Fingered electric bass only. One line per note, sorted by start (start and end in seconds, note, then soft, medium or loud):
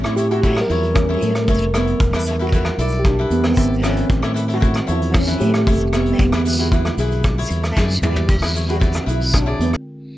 0.05 0.61 A2 medium
0.70 1.15 E2 medium
1.22 1.45 A2 medium
1.48 1.93 F1 medium
2.00 2.12 E1 medium
2.13 2.70 E2 medium
2.78 3.24 B1 medium
3.30 3.54 E2 medium
3.57 4.02 G#1 medium
4.09 4.21 A1 loud
4.23 4.79 A2 medium
4.89 5.34 E2 medium
5.41 5.64 A2 medium
5.67 6.12 F1 medium
6.19 6.31 E1 loud
6.33 6.89 E2 medium
6.97 7.43 B1 medium
7.50 7.73 E2 medium
7.77 8.00 F#2 medium
8.02 8.26 E2 medium
8.29 8.40 E1 medium
8.41 8.98 E2 medium
9.07 9.53 B1 medium
9.59 9.76 E2 medium